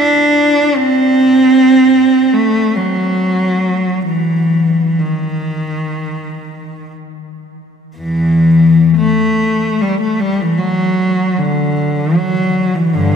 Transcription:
0.00 D4
0.76 C4
2.33 A3
2.76 F#3
4.06 E3
4.99 D#3
7.97 E2 E3
8.96 A3
9.81 G3
10.01 A3
10.20 G3
10.42 E3
10.58 F#3
11.38 D3
12.16 F#3
12.75 E3
12.94 G2 D3

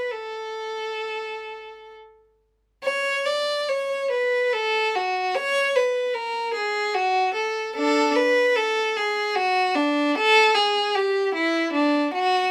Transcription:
Already playing: B4
0.12 A4
2.84 C#5
3.26 D5
3.69 C#5
4.11 B4
4.53 A4
4.95 F#4
5.35 C#5
5.76 B4
6.14 A#4
6.53 G#4
6.94 F#4
7.34 A4
7.76 D4 A4
8.16 B4
8.56 A4
8.97 G#4
9.35 F#4
9.75 D4
10.15 A4
10.55 G#4
10.95 G4
11.34 E4
11.72 D4
12.14 F#4

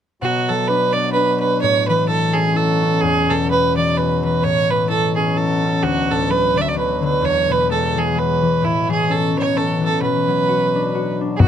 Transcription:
0.22 B2 F#3 F#4
0.49 F#3 A4
0.68 D4 B4
0.92 B3 D5
1.12 B4
1.16 D4
1.40 B3 B4
1.61 A2 C#5
1.88 E3 B4
2.08 E4 A4
2.33 C#4 G#4
2.55 E4 A4
2.82 C#4
3.01 E2 G#4
3.29 B2 A4
3.50 G#3 B4
3.77 E3 D5
3.97 G#3 B4
4.23 E3 B4
4.43 A2 C#5
4.70 E3 B4
4.89 E4 A4
5.16 C#4 G#4
5.36 E4 A4
5.64 C#4
5.83 D2 B2 F#3 F#4
6.10 A2 A4
6.29 F#3 B4
6.55 D3 D5
6.61 E5
6.68 D5
6.75 F#3 B4
7.02 D3 B4
7.21 E2 C#5
7.49 B2 B4
7.69 G#3 A4
7.95 E3 G#4
8.15 G#3 B4
8.42 E3
8.62 A2 E4
8.88 E3 G#4
9.09 C#4 A4
9.36 E3 C#5
9.55 C#4 A4
9.81 E3 A4
10.01 B2 B4
10.28 F#3
10.48 F#4
10.75 D4
10.95 F#4
11.21 D4
11.36 F#4 G#4, bodhran
11.40 B2 F#3

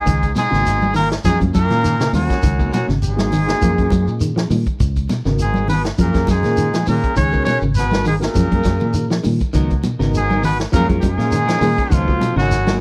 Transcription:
Already playing: G#2 G#3 G#4
0.06 C#2 D#3, kick, closed hi-hat, high conga, shekere
0.23 kick, closed hi-hat, shekere
0.36 G#2 B2 G#3 G#4, snare, closed hi-hat, high conga, shekere
0.50 G#1 C#3 A#3 B3 D#4 F#4, snare, shekere
0.66 snare, closed hi-hat, high conga, shekere
0.82 high conga, shekere
0.94 A#2 D#3 A#3 A#4, open hi-hat, low conga, shekere
1.11 snare, closed hi-hat, shekere
1.24 F#2 G#2 F3 G#3 A#3 C#4 F4 G#4, kick, snare, closed hi-hat, high conga, shekere
1.28 G#3
1.39 F#2 G#3 A#3 C#4 F4, kick, closed hi-hat, high conga, shekere
1.54 F#2 A#2 F#3 A#4, kick, closed hi-hat, high conga, shekere
1.59 A#3
1.70 A#2 G#3 A#3 C#4 F4, snare, closed hi-hat, low conga, shekere
1.84 D#3, closed hi-hat, shekere
2.00 C#3, snare, closed hi-hat, shekere
2.13 D#2 F#2 D#3 G#3 A#3 C#4 F4 F#4, open hi-hat, high conga, low conga, shekere
2.18 F#3
2.29 kick, snare, closed hi-hat, shekere
2.43 C#2 D#3, kick, closed hi-hat, high conga, shekere
2.59 A#3 B3 D#4 F#4, kick, shekere
2.73 F#2 B2 F#3 F#4, snare, closed hi-hat, high conga, shekere
2.89 G#1 C#3, snare, shekere
3.02 G#2 G#4, closed hi-hat, high conga, shekere
3.08 G#3
3.16 A#3 B3 D#4 F#4, snare, closed hi-hat, high conga, shekere
3.32 D#3, open hi-hat, low conga, shekere
3.46 A#3 B3 D#4 F#4, snare, closed hi-hat, shekere
3.61 F#2 F3 A#3 C#4 F4 G#4, kick, closed hi-hat, high conga, shekere
3.78 F#2, kick, closed hi-hat, shekere
3.90 F#2 F#3, kick, closed hi-hat, high conga, shekere
4.07 A#2, shekere
4.21 D#3, closed hi-hat, shekere
4.36 F3, snare, closed hi-hat, shekere
4.50 A#2 D#3, open hi-hat, high conga, low conga, shekere
4.66 kick, closed hi-hat, shekere
4.80 C#2, muted clean electric guitar stroke, kick, closed hi-hat, high conga, shekere
4.96 kick, closed hi-hat, shekere
5.09 B2, snare, closed hi-hat, high conga, shekere
5.25 G#1 C#3 B3 D#4 F#4 A#4, snare, shekere
5.39 G#2 G#4, closed hi-hat, high conga, shekere
5.44 G#3
5.54 high conga, shekere
5.68 D#3 B4, open hi-hat, low conga, shekere
5.73 B2 B3
5.84 snare, closed hi-hat, shekere
5.98 F#2 A#2 F3 C#4 F4 G#4 A#4, kick, closed hi-hat, high conga, shekere
6.03 A#3
6.13 F#2 C#4 F4 G#4 A#4, kick, snare, closed hi-hat, shekere
6.27 F#2 G#2 F#3 G#4, kick, snare, closed hi-hat, high conga, shekere
6.31 G#3
6.43 A#2 C#4 F4 G#4 A#4, snare, closed hi-hat, low conga, shekere
6.57 D#3, closed hi-hat, shekere
6.73 F3, snare, closed hi-hat, shekere
6.86 A#2 D#3 A#3 C#4 F4 G#4 A#4, open hi-hat, high conga, low conga, shekere
7.03 kick, closed hi-hat, shekere
7.16 C#2 C#3 D#3 C#4 C#5, kick, closed hi-hat, high conga, shekere
7.32 B3 D#4 F#4 A#4, kick, shekere
7.45 B2 C#3 C#5, snare, closed hi-hat, high conga, shekere
7.49 C#4
7.61 G#1 C#3, shekere
7.75 B2 B3 B4, snare, closed hi-hat, high conga, shekere
7.91 B3 D#4 F#4 A#4, snare, closed hi-hat, high conga, shekere
8.05 D#3 G#3 G#4, open hi-hat, low conga, shekere
8.09 G#2
8.20 A#3 B3 D#4 F#4 A#4, snare, closed hi-hat, shekere
8.24 A#2
8.34 F#2 F3 C#4 F4 G#4 A#4, kick, closed hi-hat, high conga, shekere
8.51 F#2, kick, closed hi-hat, high conga, shekere
8.64 F#2 F#3, kick, snare, closed hi-hat, high conga, shekere
8.80 A#2, low conga, shekere
8.94 D#3, closed hi-hat, shekere
9.10 F3, snare, closed hi-hat, shekere
9.24 A#2 D#3, open hi-hat, high conga, low conga, shekere
9.40 kick, closed hi-hat, shekere
9.53 C#2 D#3 F#3 B3 D#4 A#4, kick, closed hi-hat, high conga, shekere
9.70 kick, closed hi-hat, shekere
9.84 B2, closed hi-hat, high conga, shekere
9.99 G#1 C#3 B3 D#4 F#4 A#4, snare, shekere
10.14 G#2 G#3 G#4, closed hi-hat, high conga, shekere
10.29 B3 D#4 A#4, high conga, shekere
10.43 B2 D#3 B3 B4, open hi-hat, low conga, shekere
10.60 snare, closed hi-hat, shekere
10.72 F#2 A#2 F3 G#3 A#3 C#4 F4 G#4 A#4, kick, closed hi-hat, high conga, shekere
10.89 F#2 A#3 C#4 F4 G#4 A#4, kick, closed hi-hat, high conga, shekere
11.01 F#2 G#2 F#3 G#3 G#4, kick, closed hi-hat, high conga, shekere
11.18 A#2 A#3 C#4 F4 G#4 A#4, snare, closed hi-hat, shekere
11.32 D#3, closed hi-hat, shekere
11.47 F3 C#4 F4 A#4, snare, closed hi-hat, shekere
11.60 A#2 D#3 A#3 C#4 F4 G#4, open hi-hat, high conga, low conga, shekere
11.77 kick, closed hi-hat, shekere
11.90 C#2 D#3 F3 F#3 B3 D#4 F4, muted clean electric guitar stroke, kick, closed hi-hat, high conga, shekere
11.96 F2
12.07 A#3 B3 D#4 F#4, kick, shekere
12.21 B2, closed hi-hat, high conga, shekere
12.36 G#1 C#3 F#3 D#4 F#4 A#4, snare, shekere
12.40 F#2
12.51 snare, closed hi-hat, high conga, shekere
12.66 A#3 B3 D#4 F#4 A#4, snare, closed hi-hat, high conga, shekere

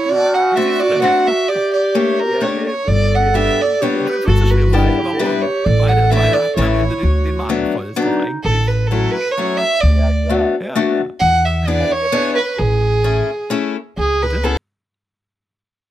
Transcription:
Already playing: E4 C#5
0.09 F#4 D5
0.34 F#5
0.56 A3 C4 D4 F#4 E5
0.80 D5
1.01 A3 C4 D4 F#4 F#5
1.27 E5
1.48 G4 D5
1.73 D5
1.95 A3 A#3 D4 G4 C#5
2.20 A#4
2.40 A3 A#3 D4 G4 C#5
2.67 C#5
2.87 G1 A4 D5
3.15 F#5
3.34 G3 B3 D4 G4 E5
3.62 D5
3.80 G3 B3 D4 G4 C#5
4.06 B4
4.26 G1 F#4 A4
4.51 B4
4.73 G3 B3 D4 E4 G4
5.19 G3 B3 D4 E4 G4 B4
5.42 C#5
5.64 A1 A4 D5
5.88 F#5
6.11 E3 A3 D4 E4 E5
6.34 D5
6.56 A1 E3 A3 C#4 E4 C#5
7.02 D2 F#4
7.49 F#3 A3 B3 D4
7.96 F#3 A3 B3 D4 D#4
8.43 A1 A4
8.67 B4
8.87 F#3 A4
8.92 A3 C#4 E4
9.11 B4
9.32 C#5
9.38 F#3 A3 C#4 E4
9.58 E5
9.80 D2 D5
10.29 A3 B3 D4 F#4
10.75 A3 B3 D4 F#4
11.20 E2 F#5
11.45 E5
11.67 B3 D4 E4 G#4 D5
11.92 C#5
12.12 B3 D4 E4 G#4
12.36 B4
12.58 A1 G#4
13.04 A3 C#4 E4 G#4
13.50 A3 C#4 E4 G#4
13.97 C#2 G#4
14.23 B4
14.43 B3 C#4 E4 G#4 A4

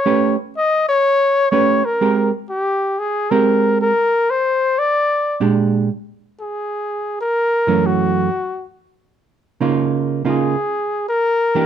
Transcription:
Already playing: C#5
0.06 A3 C#4 G4 B4
0.56 D#5
0.89 C#5
1.51 A3 C#4 G4 B4 C#5
1.85 A#4
2.01 G#3 C4 G4 A#4
2.49 G4
2.99 G#4
3.31 G#3 C4 G4 A#4
3.81 A#4
4.30 C5
4.79 D5
5.40 A#2 G#3 D4 G4
6.40 G#4
7.20 A#4
7.67 F#2 E3 A3 C#4
7.86 F#4
9.61 C#3 A#3 D#4 F4
10.25 C#3 A#3 D#4 F4
10.29 G#4
11.08 A#4
11.55 E3 A#3 D4 G4

